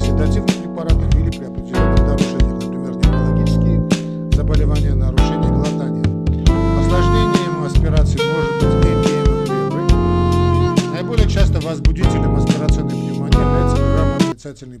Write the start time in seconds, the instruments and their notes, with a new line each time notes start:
Already playing: fingered electric bass F#1, tine electric piano F#3 B3 E4 A4 C#5 F5 G#5
0.04 closed hi-hat
0.26 closed hi-hat
0.48 snare, closed hi-hat
0.89 fingered electric bass E1, kick, closed hi-hat
1.12 kick
1.32 closed hi-hat
1.58 muted fingered electric bass stroke
1.74 tine electric piano F#3 B3 E4 A4 C#5, closed hi-hat
1.78 fingered electric bass G#1
1.97 kick, closed hi-hat
2.18 snare, closed hi-hat
2.40 kick
2.61 closed hi-hat
3.03 fingered electric bass A1, tine electric piano E3 A3 D4 G4 B4, kick, closed hi-hat
3.13 tine electric piano C5
3.47 closed hi-hat
3.91 snare, closed hi-hat
4.32 fingered electric bass G1, kick, closed hi-hat
4.54 kick, closed hi-hat
4.75 closed hi-hat
5.17 tine electric piano E3 A3 D4 G4 A4, muted fingered electric bass stroke, kick, closed hi-hat
5.43 fingered electric bass B1
5.64 snare
6.04 mid tom
6.27 floor tom
6.45 fingered electric bass G1, tine electric piano D3 F3 G3 C4 G4, tenor saxophone E4, kick, closed hi-hat
6.56 tine electric piano A4
6.89 tenor saxophone F4, closed hi-hat
7.34 snare, closed hi-hat
7.75 fingered electric bass F1, kick, closed hi-hat
7.97 kick
8.17 tenor saxophone A#4, closed hi-hat
8.43 muted fingered electric bass stroke
8.60 fingered electric bass A1, tine electric piano D3 G3 C4 F4 C5, tenor saxophone A4, closed hi-hat
8.82 kick
9.03 snare, closed hi-hat
9.25 kick
9.46 tenor saxophone G4, closed hi-hat
9.70 tenor saxophone F4, closed hi-hat
9.88 fingered electric bass F1, tine electric piano C3 F3 A#3 D#4, kick, closed hi-hat
9.93 tine electric piano G#4
10.32 closed hi-hat
10.54 closed hi-hat
10.77 snare, closed hi-hat
11.17 fingered electric bass F1, kick, closed hi-hat
11.40 kick
11.61 closed hi-hat
11.85 muted fingered electric bass stroke, kick
12.01 fingered electric bass G#1, tine electric piano C3 F3 A#3 D#4, kick, closed hi-hat
12.06 tine electric piano G#4
12.47 snare, closed hi-hat
12.69 kick
12.90 open hi-hat
13.14 closed hi-hat
13.31 fingered electric bass F#1, tine electric piano C#3 F#3 B3 E4 F#4, tenor saxophone B3, kick, closed hi-hat
13.41 tine electric piano G#4
13.75 tenor saxophone C#4, closed hi-hat
13.97 closed hi-hat
14.19 tenor saxophone E4, snare, closed hi-hat